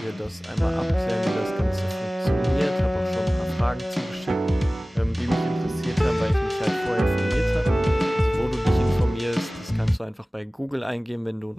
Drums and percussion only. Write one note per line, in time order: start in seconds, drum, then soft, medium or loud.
0.44 ride medium
0.57 kick medium
0.57 ride medium
0.80 snare soft
0.90 kick medium
1.10 ride medium
1.23 snare loud
1.23 hi-hat pedal soft
1.23 ride medium
1.59 kick medium
1.78 ride soft
1.91 ride medium
2.27 kick medium
2.44 kick medium
2.44 snare soft
2.44 ride medium
2.61 snare loud
2.61 hi-hat pedal soft
2.61 ride soft
2.79 kick medium
3.13 ride medium
3.27 kick medium
3.27 ride medium
3.50 snare soft
3.59 kick medium
3.80 ride medium
3.93 snare medium
3.93 hi-hat pedal soft
3.93 ride medium
4.48 kick medium
4.48 ride soft
4.61 kick loud
4.61 ride medium
4.97 kick medium
5.15 snare soft
5.15 ride medium
5.32 snare loud
5.32 hi-hat pedal soft
5.32 ride soft
5.83 snare soft
5.83 ride medium
5.97 kick loud
5.97 crash medium
5.97 ride medium
5.97 maracas medium
6.18 snare soft
6.18 high conga medium
6.18 maracas soft
6.30 kick loud
6.30 maracas soft
6.50 ride medium
6.50 maracas soft
6.63 snare loud
6.63 hi-hat pedal medium
6.63 ride medium
6.63 maracas medium
6.86 maracas medium
6.99 kick medium
6.99 low conga medium
6.99 maracas soft
7.18 ride soft
7.18 maracas soft
7.31 ride medium
7.31 maracas medium
7.53 maracas soft
7.66 kick medium
7.66 low conga medium
7.66 maracas soft
7.84 kick medium
7.84 snare soft
7.84 ride medium
7.84 high conga medium
7.84 maracas soft
8.00 snare loud
8.00 hi-hat pedal soft
8.00 ride medium
8.00 maracas medium
8.19 kick loud
8.19 maracas soft
8.33 low conga medium
8.33 maracas soft
8.53 ride medium
8.53 maracas soft
8.67 kick loud
8.67 ride medium
8.67 maracas medium
8.87 snare soft
8.87 high conga medium
8.87 maracas soft
8.99 kick medium
8.99 maracas soft
9.20 ride medium
9.20 maracas soft
9.33 snare loud
9.33 hi-hat pedal medium
9.33 ride medium
9.33 maracas medium
9.55 maracas soft
9.68 low conga medium
9.68 maracas soft
9.88 kick medium
9.88 ride soft
9.88 maracas soft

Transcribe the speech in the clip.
wir das einmal abklären, wie das Ganze funktioniert. Habe auch schon ein paar Fragen zugeschickt ähm, die mich interessiert haben, weil ich mich halt vorher informiert habe. Also wo du dich informierst, das kannst du einfach bei Google eingeben, wenn du ein